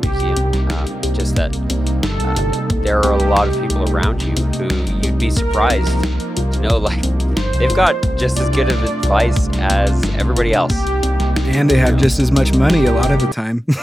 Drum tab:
HH |xxxxxxxxxxxxxxxx|xxxxxxxxxxxxxxxx|xxxxxxxxxxxxxxxx|xxxxxxxxxxxxxxxx|
SD |---oo-------o---|----o----o--o---|---oo-------o---|----o----o--o---|
BD |o-------o-------|o-------o-------|o-------o-------|o-------o-------|

HH |xxxxxxxxxxxxxxxx|
SD |---oo-------o---|
BD |o-------o-------|